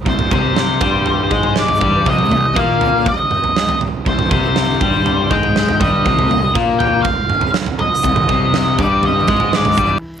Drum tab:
SD |----o-------o---|------------o---|----o-------o---|------------o---|
T2 |-oo-------o--o--|----------o-----|-oo-------o--o--|----------o-----|
FT |ooo---o-o-oo-oo-|ooo---o-o--o-oo-|ooo---o-o-oo-oo-|ooo---o-o--o-oo-|
BD |o-o---o---o---o-|o---o---o-------|o-o---o---o---o-|o---o---o-------|

SD |----o-------o---|
T2 |-oo-------o--o--|
FT |ooo---o-o-oo-oo-|
BD |o-o---o---o---o-|